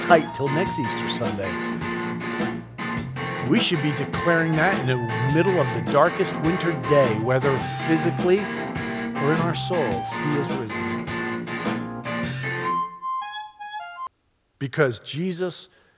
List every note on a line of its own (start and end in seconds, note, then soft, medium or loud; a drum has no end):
0.00 0.14 A#2 medium
0.00 0.14 F3 medium
0.00 0.14 G#3 loud
0.00 0.14 D4 medium
0.08 0.41 A#1 medium
0.08 0.31 G#5 medium
0.08 snare loud
0.08 closed hi-hat medium
0.29 1.41 A#5 loud
0.46 0.63 A#1 medium
0.46 0.59 A#2 medium
0.46 0.59 F3 medium
0.46 0.60 G#3 medium
0.46 0.60 D4 medium
0.46 closed hi-hat medium
0.66 0.99 A#1 medium
0.66 kick loud
0.66 closed hi-hat medium
0.84 1.08 A#2 medium
0.84 1.08 F3 medium
0.84 1.08 G#3 medium
0.84 1.07 D4 medium
1.06 1.21 A#1 medium
1.06 closed hi-hat medium
1.15 muted overdriven electric guitar stroke soft
1.24 1.73 D2 medium
1.24 snare loud
1.24 closed hi-hat medium
1.44 1.67 A#2 medium
1.44 1.67 F3 medium
1.44 1.66 G#3 loud
1.44 1.66 D4 medium
1.63 closed hi-hat medium
1.72 muted overdriven electric guitar stroke soft
1.81 2.14 G#1 medium
1.81 2.07 A#2 medium
1.81 2.07 F3 medium
1.81 2.07 G#3 medium
1.81 2.08 D4 medium
1.81 kick loud
1.81 closed hi-hat medium
2.20 2.37 G#1 medium
2.20 2.30 A#2 medium
2.20 2.30 F3 medium
2.20 2.29 G#3 medium
2.20 2.28 D4 medium
2.20 closed hi-hat soft
2.29 2.46 A#2 medium
2.29 2.46 F3 medium
2.29 2.46 G#3 medium
2.29 2.45 D4 loud
2.39 2.73 A#1 medium
2.39 snare loud
2.39 closed hi-hat medium
2.78 2.94 A#1 medium
2.78 2.91 A#2 medium
2.78 2.91 F3 medium
2.78 2.91 G#3 medium
2.78 2.92 D4 medium
2.78 snare soft
2.78 closed hi-hat medium
2.97 3.30 F1 medium
2.97 kick loud
2.97 closed hi-hat medium
3.16 3.40 F2 medium
3.16 3.39 D#3 medium
3.16 3.39 A3 medium
3.16 3.39 C4 medium
3.36 3.52 F1 medium
3.36 closed hi-hat medium
3.46 muted overdriven electric guitar stroke soft
3.55 4.03 A1 medium
3.55 snare loud
3.55 closed hi-hat medium
3.74 3.98 F2 medium
3.74 3.97 D#3 medium
3.74 3.97 A3 medium
3.74 3.97 C4 loud
3.96 closed hi-hat medium
4.03 muted overdriven electric guitar stroke soft
4.13 4.46 D#2 medium
4.13 4.38 F2 medium
4.13 4.39 D#3 medium
4.13 4.39 A3 medium
4.13 4.39 C4 medium
4.13 4.33 C6 medium
4.13 kick loud
4.13 closed hi-hat medium
4.35 4.55 G#5 medium
4.53 4.68 D#2 medium
4.53 4.61 F2 medium
4.53 4.61 D#3 medium
4.53 4.60 A3 medium
4.53 4.60 C4 medium
4.53 4.71 F5 medium
4.53 closed hi-hat medium
4.61 4.77 F2 medium
4.61 4.77 D#3 medium
4.61 4.77 A3 loud
4.61 4.76 C4 medium
4.71 5.04 F1 medium
4.71 4.90 G#5 medium
4.71 snare loud
4.71 closed hi-hat medium
4.93 6.04 A5 loud
5.09 5.27 F1 medium
5.09 5.22 F2 medium
5.09 5.22 D#3 medium
5.09 5.22 A3 medium
5.09 5.22 C4 medium
5.09 closed hi-hat medium
5.29 5.62 F1 medium
5.29 kick medium
5.29 closed hi-hat medium
5.47 5.71 F2 medium
5.47 5.71 D#3 medium
5.47 5.71 A3 medium
5.47 5.70 C4 loud
5.68 5.84 F1 medium
5.68 closed hi-hat medium
5.77 muted overdriven electric guitar stroke soft
5.86 6.36 A1 medium
5.86 snare loud
5.86 closed hi-hat medium
6.06 6.29 F2 medium
6.06 6.29 D#3 medium
6.06 6.28 A3 medium
6.06 6.28 C4 loud
6.24 6.98 A3 medium
6.24 6.98 C4 medium
6.24 6.98 D#4 medium
6.24 6.98 F4 medium
6.24 6.99 G4 medium
6.24 closed hi-hat medium
6.35 muted overdriven electric guitar stroke soft
6.44 6.78 D#2 medium
6.44 6.69 F2 medium
6.44 6.70 D#3 medium
6.44 6.70 A3 medium
6.44 6.70 C4 medium
6.44 kick loud
6.44 closed hi-hat medium
6.83 7.00 D#2 medium
6.83 6.92 F2 medium
6.83 6.92 D#3 medium
6.83 6.92 A3 medium
6.83 6.91 C4 medium
6.83 7.07 C6 medium
6.83 closed hi-hat medium
6.93 7.09 F2 medium
6.93 7.08 D#3 medium
6.93 7.08 A3 medium
6.93 7.08 C4 medium
7.03 7.35 F1 medium
7.03 7.22 A5 medium
7.03 snare loud
7.03 closed hi-hat medium
7.23 7.41 G5 medium
7.41 7.57 F1 medium
7.41 7.54 F2 medium
7.41 7.54 D#3 medium
7.41 7.54 A3 medium
7.41 7.54 C4 medium
7.41 7.63 A5 medium
7.41 snare medium
7.56 snare medium
7.60 7.93 C2 medium
7.60 7.79 G5 medium
7.60 kick loud
7.60 closed hi-hat medium
7.60 crash medium
7.80 8.03 C3 medium
7.80 8.03 G3 medium
7.80 8.02 A#3 medium
7.80 8.02 E4 medium
7.80 8.36 G5 medium
7.99 8.15 C2 medium
7.99 closed hi-hat medium
8.08 muted overdriven electric guitar stroke soft
8.18 8.67 E2 medium
8.18 snare loud
8.18 closed hi-hat medium
8.38 8.61 C3 medium
8.38 8.60 G3 medium
8.38 8.60 A#3 medium
8.38 8.60 E4 medium
8.55 8.73 A#3 medium
8.55 8.73 C4 medium
8.55 8.73 D4 medium
8.55 8.74 E4 medium
8.55 8.74 G4 medium
8.55 closed hi-hat medium
8.68 muted overdriven electric guitar stroke soft
8.75 9.09 A#1 medium
8.75 9.01 C3 medium
8.75 9.01 G3 medium
8.75 9.02 A#3 medium
8.75 9.02 E4 medium
8.75 kick loud
8.75 closed hi-hat medium
9.14 9.31 A#1 medium
9.14 9.24 C3 medium
9.14 9.24 G3 medium
9.14 9.31 A#3 medium
9.14 9.24 A#3 medium
9.14 9.31 C4 medium
9.14 9.32 D4 medium
9.14 9.32 E4 medium
9.14 9.23 E4 medium
9.14 9.32 G4 medium
9.14 9.36 C6 medium
9.14 closed hi-hat medium
9.24 9.40 C3 medium
9.24 9.40 G3 medium
9.24 9.40 A#3 medium
9.24 9.39 E4 loud
9.34 9.67 C2 medium
9.34 9.57 A5 medium
9.34 snare loud
9.34 closed hi-hat medium
9.55 9.75 G5 medium
9.73 9.89 A1 medium
9.73 9.85 C3 medium
9.73 9.85 G3 medium
9.73 9.85 A#3 medium
9.73 9.86 E4 medium
9.73 9.92 A5 medium
9.73 snare soft
9.73 closed hi-hat medium
9.91 10.24 A#1 medium
9.91 10.12 G5 medium
9.91 kick loud
9.91 closed hi-hat medium
10.11 10.34 A#2 medium
10.11 10.34 F3 medium
10.11 10.34 G#3 medium
10.11 10.34 D4 medium
10.11 10.67 A#5 medium
10.30 10.47 A#1 medium
10.30 10.47 A#3 medium
10.30 10.47 C4 medium
10.30 10.47 D4 medium
10.30 10.48 F4 medium
10.30 10.48 G#4 medium
10.30 closed hi-hat medium
10.41 muted overdriven electric guitar stroke soft
10.49 10.98 D2 medium
10.49 snare medium
10.49 closed hi-hat medium
10.70 10.92 A#2 medium
10.70 10.92 F3 medium
10.70 10.92 G#3 medium
10.70 10.92 D4 medium
10.88 closed hi-hat medium
10.99 muted overdriven electric guitar stroke soft
11.07 11.40 G#1 medium
11.07 11.33 A#2 medium
11.07 11.33 F3 medium
11.07 11.33 G#3 medium
11.07 11.33 D4 loud
11.07 kick medium
11.07 closed hi-hat medium
11.46 11.62 G#1 medium
11.46 11.56 A#2 medium
11.46 11.56 F3 medium
11.46 11.56 G#3 medium
11.46 11.56 D4 medium
11.46 closed hi-hat medium
11.57 11.72 A#2 medium
11.57 11.72 F3 medium
11.57 11.72 G#3 loud
11.57 11.72 D4 loud
11.64 11.97 A#1 loud
11.64 12.00 A#3 medium
11.64 12.00 C4 medium
11.64 12.00 D4 medium
11.64 12.00 F4 medium
11.64 12.01 G#4 medium
11.64 snare loud
11.64 closed hi-hat medium
12.04 12.19 A#1 medium
12.04 12.17 A#2 medium
12.04 12.17 F3 medium
12.04 12.17 G#3 medium
12.04 12.18 D4 medium
12.04 12.23 D5 loud
12.04 closed hi-hat medium
12.22 12.55 F1 medium
12.22 kick loud
12.22 closed hi-hat medium
12.22 crash medium
12.43 12.66 F3 medium
12.43 12.66 C4 medium
12.43 12.66 D#4 medium
12.43 12.65 A4 loud
12.64 12.81 C6 loud
13.02 13.20 C6 medium
13.21 13.39 G#5 loud
13.60 13.78 G#5 medium
13.80 14.00 F5 medium
13.98 14.07 C6 medium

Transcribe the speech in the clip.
tight till next Easter Sunday. We should be declaring that in the middle of the darkest winter day, whether physically or in our souls, he is risen. Because Jesus